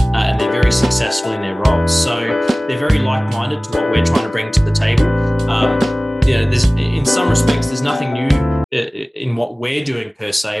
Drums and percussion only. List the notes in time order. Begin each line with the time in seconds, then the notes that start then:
0.40 closed hi-hat
0.63 kick
0.82 snare, closed hi-hat
1.23 closed hi-hat
1.65 kick, closed hi-hat
2.06 closed hi-hat
2.48 snare, closed hi-hat
2.90 kick, closed hi-hat
3.32 closed hi-hat
3.72 closed hi-hat
4.15 snare, closed hi-hat
4.56 kick, closed hi-hat
4.80 snare
4.98 kick, closed hi-hat
5.39 closed hi-hat
5.81 snare, closed hi-hat
6.22 kick, closed hi-hat
6.64 kick, closed hi-hat
7.05 closed hi-hat
7.48 snare, closed hi-hat
7.88 snare, closed hi-hat
8.30 kick, closed hi-hat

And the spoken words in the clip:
uh, and they're very successful in their roles. So they're very like-minded to what we're trying to bring to the table. Um, you know, there's in some respects there's nothing new in what we're doing per se